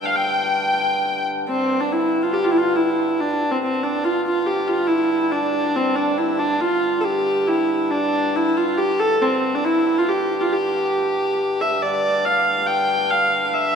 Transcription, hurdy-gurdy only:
0.06 0.17 F5 medium
0.16 1.25 G5 medium
1.48 1.81 C4 medium
1.81 1.92 D4 medium
1.92 2.23 E4 medium
2.23 2.34 F4 medium
2.34 2.45 G4 medium
2.44 2.52 F4 medium
2.51 2.59 E4 medium
2.57 2.77 F4 medium
2.76 3.20 E4 medium
3.20 3.52 D4 medium
3.52 3.62 C4 medium
3.62 3.84 C4 medium
3.84 4.06 D4 medium
4.04 4.25 F4 medium
4.25 4.47 F4 medium
4.47 4.68 G4 medium
4.68 4.91 F4 medium
4.87 5.33 E4 medium
5.32 5.77 D4 medium
5.76 5.99 C4 medium
5.96 6.20 D4 medium
6.18 6.42 E4 medium
6.39 6.63 D4 medium
6.61 7.00 F4 medium
7.00 7.49 G4 medium
7.00 7.08 A4 medium
7.47 7.92 E4 medium
7.91 8.36 D4 medium
8.36 8.57 E4 medium
8.57 8.79 F4 medium
8.78 9.00 G4 medium
9.00 9.22 A4 loud
9.22 9.55 C4 medium
9.55 9.66 D4 medium
9.65 9.98 E4 medium
9.98 10.09 F4 medium
10.08 10.41 G4 medium
10.41 10.52 F4 medium
10.52 11.61 G4 medium
11.61 11.82 E5 medium
11.82 12.25 D5 medium
12.25 12.67 F5 medium
12.67 13.11 G5 medium
13.11 13.45 F5 medium
13.45 13.53 F5 medium
13.53 13.75 E5 medium

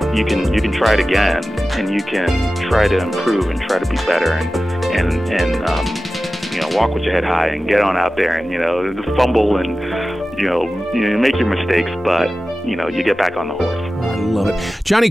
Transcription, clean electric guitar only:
0.00 2.27 D3 medium
0.00 0.29 A3 medium
0.00 0.85 D4 medium
0.00 0.57 F4 medium
0.30 1.14 A3 medium
0.58 1.42 F4 medium
0.86 1.70 D4 medium
1.14 2.56 A3 medium
1.43 1.99 F4 medium
1.71 2.34 D4 medium
1.99 2.84 F4 medium
2.28 4.54 F3 medium
2.56 3.41 A3 medium
2.84 3.69 F4 medium
3.13 3.96 C4 medium
3.41 4.82 A3 medium
3.69 4.25 F4 medium
3.98 5.38 C4 medium
4.26 5.10 F4 medium
4.54 7.37 F3 medium
4.82 5.67 A3 medium
5.11 5.95 F4 medium
5.39 6.24 C4 medium
5.67 7.37 A3 medium
5.96 6.52 F4 medium
6.24 6.39 A#3 medium
6.39 6.87 C4 medium
6.52 7.36 F4 medium

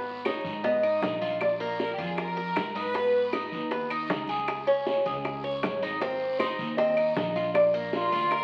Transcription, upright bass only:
0.00 0.39 G#1 medium
0.44 0.98 G#2 loud
1.02 1.92 A#1 medium
1.98 2.52 F2 loud
2.56 3.46 G#2 medium
3.52 4.06 D#2 loud
4.10 5.00 C#2 medium
5.06 5.59 C#2 loud
5.63 6.53 G#1 medium
6.59 7.12 D#2 loud
7.16 8.06 A#1 medium
8.12 8.44 D2 loud

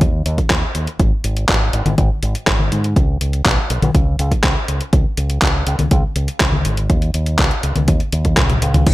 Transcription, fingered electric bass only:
0.01 0.23 D#2 medium
0.26 0.37 D#2 medium
0.50 0.61 D#2 loud
0.75 0.86 D#2 medium
1.00 1.10 G#1 medium
1.24 1.46 G#1 medium
1.73 1.84 G#1 loud
1.86 1.96 G#1 medium
1.98 2.09 G#1 medium
2.23 2.33 G#1 medium
2.47 2.69 G#1 medium
2.72 2.93 G#2 medium
2.96 3.18 C#2 loud
3.21 3.43 C#2 medium
3.45 3.56 B1 medium
3.70 3.81 B1 medium
3.82 3.93 B1 medium
3.95 4.16 C#2 medium
4.19 4.30 C#2 loud
4.44 4.55 C#2 loud
4.68 4.79 C#2 medium
4.93 5.04 C#2 loud
5.18 5.39 C#2 medium
5.42 5.64 C#2 medium
5.67 5.78 C#2 loud
5.79 5.90 C#2 medium
5.91 6.02 C#2 medium
6.16 6.27 C#2 medium
6.40 6.62 C#2 medium
6.65 6.87 G#1 medium
6.90 7.11 D#2 medium
7.14 7.36 D#2 medium
7.39 7.50 C#2 medium
7.63 7.74 C#2 medium
7.76 7.87 C#2 medium
7.88 7.99 D#2 medium
8.13 8.34 D#2 medium
8.37 8.59 C#2 medium
8.62 8.83 C#2 medium
8.87 8.93 G#1 loud

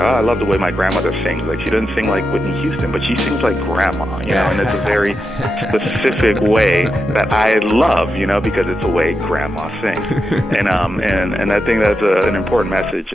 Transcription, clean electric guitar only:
0.00 2.04 F#3 medium
0.00 0.15 F#4 medium
0.00 1.28 A#4 medium
0.16 0.91 D#4 medium
0.54 1.65 C#4 medium
0.91 2.84 D#4 medium
1.28 4.71 A#4 medium
1.66 2.43 C#4 medium
2.05 4.28 C#3 medium
2.44 3.17 A#3 medium
2.81 3.91 F3 medium
3.18 4.38 A#3 medium
3.56 4.39 D#4 medium
3.92 4.68 F3 medium
4.29 6.54 C#3 medium
4.68 5.43 G#3 medium
5.05 5.24 D#4 medium
5.24 7.30 F4 soft
5.43 6.18 G#3 medium
5.81 8.06 C4 medium
6.19 6.93 G#3 medium
6.55 8.82 C#3 medium
6.94 7.70 G#3 medium
7.31 8.90 F4 medium
7.70 8.46 G#3 medium
8.07 8.90 C4 medium
8.46 9.20 G#3 soft
8.82 11.09 A2 medium
9.20 9.96 G#3 medium
9.59 11.17 D#4 medium
9.96 10.72 G#3 medium
10.35 12.59 C#4 medium
10.72 11.47 G#3 medium
11.09 12.91 E3 medium
11.48 12.21 G#3 medium
11.86 12.91 F#4 medium
12.22 12.91 G#3 medium
12.59 12.78 B3 medium
12.78 12.91 C#4 soft

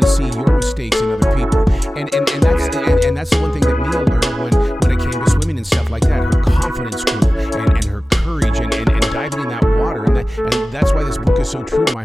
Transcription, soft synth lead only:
0.02 0.13 C#5 loud
0.47 0.69 B4 medium
0.92 1.14 A4 medium
1.22 1.33 C#5 medium
1.52 1.63 A4 medium
2.12 2.23 C#5 medium
2.42 2.53 B4 loud
2.87 3.09 B4 medium
3.32 3.54 G#4 medium
3.62 3.73 B4 medium
3.92 4.03 B4 medium
4.52 4.63 G#4 medium
9.62 9.84 A4 loud
10.07 10.18 G#4 medium
10.37 10.48 A4 medium
10.52 10.63 A4 medium
10.82 10.93 C#5 medium
11.27 11.38 B4 medium
11.72 11.83 A4 medium

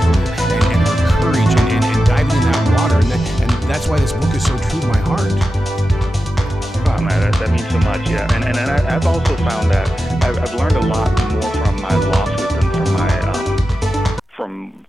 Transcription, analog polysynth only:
0.00 0.11 A2 loud
0.00 0.11 A3 medium
0.00 0.11 C4 loud
0.00 0.11 E4 medium
0.00 0.11 C5 loud
0.14 0.33 A2 loud
0.14 0.33 A3 medium
0.14 0.33 C4 medium
0.14 0.33 E4 medium
0.14 0.33 B4 loud
0.62 0.95 A2 medium
0.62 0.95 A3 medium
0.62 0.95 C4 medium
0.62 0.95 E4 medium
0.62 0.95 C5 loud
0.98 1.31 A2 medium
0.98 1.31 A3 medium
0.98 1.31 C4 medium
0.98 1.31 E4 medium
0.98 1.31 C5 loud
1.34 1.67 A2 medium
1.34 1.67 A3 medium
1.34 1.67 C4 medium
1.34 1.67 E4 medium
1.34 1.67 C5 medium
1.70 2.03 A2 loud
1.70 2.03 A3 medium
1.70 2.03 C4 medium
1.70 2.03 E4 medium
1.70 2.03 C5 loud
2.06 2.25 A2 loud
2.06 2.25 A3 medium
2.06 2.25 C4 medium
2.06 2.25 E4 medium
2.06 2.25 B4 loud
2.54 2.87 A2 medium
2.54 2.87 A3 medium
2.54 2.87 C4 medium
2.54 2.87 E4 medium
2.54 2.87 C5 loud
2.90 3.23 G2 loud
2.90 3.23 A3 medium
2.90 3.23 D4 medium
2.90 3.23 G4 medium
2.90 3.23 B4 loud
3.26 3.59 G2 medium
3.26 3.59 A3 medium
3.26 3.59 D4 medium
3.26 3.59 G4 medium
3.26 3.59 B4 medium
3.62 3.95 G2 loud
3.62 3.95 A3 medium
3.62 3.95 D4 medium
3.62 3.95 G4 medium
3.62 3.95 B4 loud
3.98 4.17 G2 loud
3.98 4.17 A3 medium
3.98 4.17 D4 medium
3.98 4.17 G4 medium
3.98 4.17 A4 loud
4.46 4.79 G2 medium
4.46 4.79 A3 medium
4.46 4.79 D4 medium
4.46 4.79 G4 medium
4.46 4.79 B4 loud
4.82 5.15 G2 medium
4.82 5.15 A3 medium
4.82 5.15 D4 medium
4.82 5.15 G4 medium
4.82 5.15 B4 loud
5.18 5.51 G2 medium
5.18 5.51 A3 medium
5.18 5.51 D4 medium
5.18 5.51 G4 medium
5.18 5.51 B4 medium
5.54 5.87 G2 medium
5.54 5.87 A3 medium
5.54 5.87 D4 medium
5.54 5.87 G4 medium
5.54 5.87 B4 loud
5.90 6.09 G2 medium
5.90 6.09 A3 medium
5.90 6.09 D4 medium
5.90 6.09 G4 medium
5.90 6.09 A4 loud
6.38 6.71 G2 medium
6.38 6.71 A3 medium
6.38 6.71 D4 medium
6.38 6.71 G4 medium
6.38 6.71 B4 loud
6.74 7.07 A2 medium
6.74 7.07 A3 medium
6.74 7.07 C4 medium
6.74 7.07 E4 medium
6.74 7.07 C5 loud
7.10 7.43 A2 medium
7.10 7.43 A3 medium
7.10 7.43 C4 medium
7.10 7.43 E4 medium
7.10 7.43 C5 medium
7.46 7.79 A2 medium
7.46 7.79 A3 medium
7.46 7.79 C4 medium
7.46 7.79 E4 medium
7.46 7.79 C5 loud
7.82 8.01 A2 loud
7.82 8.01 A3 medium
7.82 8.01 C4 medium
7.82 8.01 E4 medium
7.82 8.01 B4 loud
8.30 8.63 A2 medium
8.30 8.63 A3 medium
8.30 8.63 C4 medium
8.30 8.63 E4 medium
8.30 8.63 C5 loud
8.66 8.99 G3 medium
8.66 8.99 E4 medium
8.66 8.99 F#4 medium
8.66 8.99 B4 loud
9.02 9.35 G3 medium
9.02 9.35 E4 medium
9.02 9.35 F#4 medium
9.02 9.35 B4 medium
9.38 9.71 G3 medium
9.38 9.71 E4 medium
9.38 9.71 F#4 medium
9.38 9.71 B4 loud
9.74 9.93 G3 loud
9.74 9.93 E4 medium
9.74 9.93 F#4 medium
9.74 9.93 A4 loud
10.22 10.55 G3 medium
10.22 10.55 E4 medium
10.22 10.55 F#4 medium
10.22 10.55 B4 loud
10.58 10.91 G2 medium
10.58 10.91 A3 medium
10.58 10.91 D4 medium
10.58 10.91 G4 medium
10.58 10.91 B4 loud

